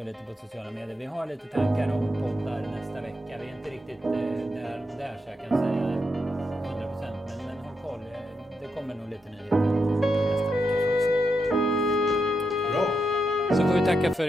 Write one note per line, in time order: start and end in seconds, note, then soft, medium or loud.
1.55 5.48 G#1 soft
1.55 5.48 G#2 soft
1.55 3.99 B3 soft
1.55 4.00 D#4 soft
1.55 4.01 G#4 soft
1.55 4.01 D#5 medium
4.04 5.52 B3 soft
4.04 5.51 D#4 soft
4.04 5.53 G#4 soft
4.04 5.53 D#5 soft
5.51 9.48 F#1 medium
5.51 9.48 F#2 medium
5.51 9.47 A#3 medium
5.51 9.48 D#4 soft
5.51 9.49 F#4 soft
5.51 9.49 D#5 medium
9.51 13.46 G#1 medium
9.51 13.46 G#2 medium
9.51 11.41 G#3 medium
9.51 11.41 B3 medium
9.51 11.41 D#4 medium
9.51 11.41 B4 medium
10.02 10.54 C#5 medium
10.52 11.53 B4 medium
11.51 13.40 G#3 medium
11.51 13.40 B3 medium
11.51 13.40 D#4 medium
11.51 12.50 G#4 medium
11.51 13.41 G#4 medium
12.50 13.51 G#4 medium
13.49 14.13 F#1 soft
13.49 14.13 F#2 soft
13.49 14.13 F#3 medium
13.49 14.13 A#3 medium
13.49 14.13 D#4 medium
13.49 14.13 F#4 medium
13.49 14.13 A#4 medium